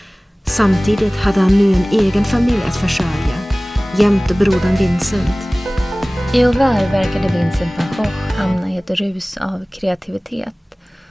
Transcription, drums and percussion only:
0.47 kick, open hi-hat
0.73 open hi-hat
0.98 snare, open hi-hat
1.11 snare
1.23 kick, open hi-hat
1.49 kick, open hi-hat
1.74 kick, open hi-hat
1.99 snare, open hi-hat
2.25 open hi-hat
2.49 kick, open hi-hat
2.75 open hi-hat
3.00 snare, open hi-hat
3.13 snare
3.25 kick, open hi-hat
3.50 kick, open hi-hat
3.75 kick, open hi-hat
4.00 snare, open hi-hat
4.26 kick, open hi-hat
4.51 open hi-hat
4.76 open hi-hat
5.02 snare, open hi-hat
5.27 kick, open hi-hat
5.52 kick, open hi-hat
5.78 kick, open hi-hat
6.03 snare, open hi-hat
6.28 open hi-hat
6.53 kick
6.78 snare
6.91 high tom
7.04 mid tom
7.29 mid tom
7.42 mid tom
7.54 kick, mid tom
7.79 snare
7.92 snare
8.04 floor tom
8.30 kick, crash

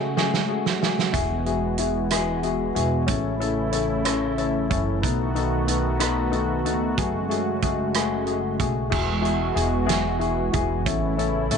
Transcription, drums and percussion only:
0.17 snare
0.34 snare
0.66 snare
0.83 snare
0.99 snare
1.14 kick, closed hi-hat
1.46 closed hi-hat
1.78 closed hi-hat
2.11 cross-stick, closed hi-hat
2.43 closed hi-hat
2.76 closed hi-hat
3.08 kick, closed hi-hat
3.41 closed hi-hat
3.73 closed hi-hat
4.05 cross-stick, closed hi-hat
4.38 closed hi-hat
4.71 kick, closed hi-hat
5.03 kick, closed hi-hat
5.36 closed hi-hat
5.68 closed hi-hat
6.00 cross-stick, closed hi-hat
6.33 closed hi-hat
6.66 closed hi-hat
6.98 kick, closed hi-hat
7.31 closed hi-hat
7.62 kick, closed hi-hat
7.94 cross-stick, closed hi-hat
8.27 closed hi-hat
8.60 kick, closed hi-hat
8.92 kick, crash
9.25 closed hi-hat
9.57 closed hi-hat
9.89 snare, closed hi-hat
10.21 closed hi-hat
10.53 kick, closed hi-hat
10.86 kick, closed hi-hat
11.19 closed hi-hat
11.51 closed hi-hat

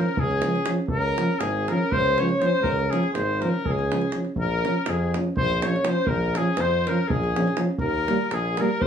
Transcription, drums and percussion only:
0.17 davul low
0.31 davul high
0.42 davul high
0.56 davul high
0.66 davul high
0.88 davul low
1.18 davul high
1.41 davul high
1.68 davul high
1.92 davul low
2.06 davul high
2.18 davul high
2.29 davul high
2.42 davul high
2.64 davul low
2.79 davul high
2.93 davul high
3.03 davul high
3.15 davul high
3.42 davul high
3.54 davul high
3.66 davul low
3.79 davul high
3.92 davul high
4.01 davul high
4.12 davul high
4.25 davul high
4.36 davul low
4.65 davul high
4.86 davul high
5.14 davul high
5.37 davul low
5.51 davul high
5.62 davul high
5.76 davul high
5.85 davul high
6.07 davul low
6.35 davul high
6.57 davul high
6.87 davul high
7.10 davul low
7.23 davul high
7.36 davul high
7.47 davul high
7.57 davul high
7.78 davul low
8.08 davul high
8.31 davul high
8.57 davul high
8.81 davul low

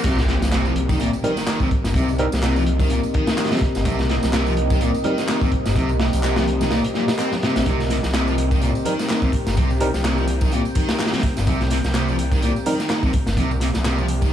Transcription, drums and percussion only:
0.04 kick, closed hi-hat, crash, tambourine, high conga
0.18 snare, tambourine
0.28 snare, closed hi-hat
0.42 snare, tambourine, high conga
0.52 snare, clap, closed hi-hat, tambourine
0.66 tambourine
0.76 closed hi-hat
0.89 kick, tambourine, high conga
1.00 closed hi-hat, tambourine
1.13 tambourine
1.23 closed hi-hat, high conga
1.37 snare, tambourine
1.47 snare, clap, closed hi-hat, tambourine
1.60 kick, tambourine, high conga
1.71 kick, closed hi-hat
1.84 snare, tambourine
1.94 kick, closed hi-hat, tambourine, high conga
2.08 tambourine
2.18 closed hi-hat
2.32 snare, tambourine, high conga
2.43 snare, clap, closed hi-hat, tambourine
2.56 tambourine
2.66 closed hi-hat
2.79 kick, tambourine, high conga
2.90 closed hi-hat, tambourine
3.03 tambourine
3.14 kick, closed hi-hat, high conga
3.27 snare, tambourine
3.37 snare, clap, closed hi-hat, tambourine
3.45 snare, closed hi-hat
3.51 snare, closed hi-hat, tambourine, high conga
3.57 snare, closed hi-hat
3.61 kick, closed hi-hat
3.75 snare, tambourine
3.85 kick, closed hi-hat, tambourine, high conga
3.99 snare, tambourine
4.09 snare, closed hi-hat
4.23 snare, tambourine, high conga
4.33 snare, clap, closed hi-hat, tambourine
4.46 tambourine
4.57 closed hi-hat
4.70 kick, tambourine, high conga
4.81 closed hi-hat, tambourine
4.94 tambourine
5.04 closed hi-hat, high conga
5.18 snare, tambourine
5.28 snare, clap, closed hi-hat, tambourine
5.41 kick, tambourine, high conga
5.52 kick, closed hi-hat
5.66 snare, tambourine
5.76 kick, closed hi-hat, tambourine, high conga
5.89 tambourine
6.00 snare
6.13 closed hi-hat, tambourine, high conga
6.23 snare, clap, tambourine
6.36 snare, tambourine
6.48 closed hi-hat
6.61 snare, tambourine, high conga
6.71 snare, tambourine
6.84 closed hi-hat, tambourine
6.94 snare, high conga
7.08 snare, tambourine
7.19 clap, closed hi-hat, tambourine
7.32 snare, tambourine, high conga
7.43 snare, closed hi-hat
7.56 snare, closed hi-hat, tambourine
7.66 kick, closed hi-hat, tambourine, high conga
7.80 snare, tambourine
7.90 snare, closed hi-hat, open hi-hat
8.03 snare, tambourine, high conga
8.14 snare, clap, closed hi-hat, tambourine
8.28 tambourine
8.38 closed hi-hat, open hi-hat
8.51 kick, tambourine, high conga
8.62 closed hi-hat, tambourine
8.75 tambourine
8.85 closed hi-hat, open hi-hat, high conga
8.99 snare, tambourine
9.09 snare, clap, closed hi-hat, tambourine
9.22 kick, tambourine, high conga
9.32 kick, closed hi-hat, open hi-hat
9.47 snare, tambourine
9.57 kick, closed hi-hat, tambourine, high conga
9.70 tambourine
9.80 closed hi-hat, open hi-hat
9.94 snare, tambourine, high conga
10.04 snare, clap, closed hi-hat
10.18 tambourine
10.28 closed hi-hat, open hi-hat
10.41 kick, tambourine, high conga
10.52 closed hi-hat, tambourine
10.65 tambourine
10.75 kick, closed hi-hat, open hi-hat, high conga
10.89 snare, tambourine
10.99 snare, clap, closed hi-hat, tambourine
11.06 snare, closed hi-hat
11.13 snare, closed hi-hat, tambourine, high conga
11.18 snare, closed hi-hat
11.23 kick, closed hi-hat, open hi-hat
11.37 snare, tambourine
11.47 kick, closed hi-hat, tambourine, high conga
11.61 snare, tambourine
11.70 snare, closed hi-hat, open hi-hat
11.84 snare, tambourine, high conga
11.94 snare, clap, closed hi-hat, tambourine
12.09 tambourine
12.19 closed hi-hat, open hi-hat
12.31 kick, tambourine, high conga
12.42 closed hi-hat, tambourine
12.56 tambourine
12.66 closed hi-hat, open hi-hat, high conga
12.80 snare, tambourine
12.89 snare, clap, closed hi-hat, tambourine
13.03 kick, tambourine, high conga
13.13 kick, closed hi-hat, open hi-hat
13.27 snare, tambourine
13.37 kick, closed hi-hat, tambourine, high conga
13.51 tambourine
13.60 snare, closed hi-hat, open hi-hat
13.74 snare, tambourine, high conga
13.84 snare, clap, closed hi-hat, tambourine
13.98 tambourine
14.08 closed hi-hat, open hi-hat
14.22 kick, tambourine, high conga

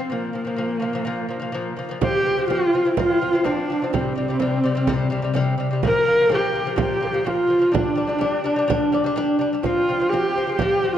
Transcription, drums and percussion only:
2.02 frame drum
2.38 frame drum
2.51 frame drum
2.74 frame drum
2.97 frame drum
3.34 frame drum
3.45 frame drum
3.94 frame drum
4.29 frame drum
4.40 frame drum
4.64 frame drum
4.87 frame drum
5.24 frame drum
5.35 frame drum
5.83 frame drum
6.19 frame drum
6.30 frame drum
6.54 frame drum
6.78 frame drum
7.14 frame drum
7.27 frame drum
7.75 frame drum
8.21 frame drum
8.46 frame drum
8.70 frame drum
8.94 frame drum
9.04 frame drum
9.17 frame drum
9.64 frame drum
10.00 frame drum
10.13 frame drum
10.36 frame drum
10.59 frame drum
10.94 frame drum

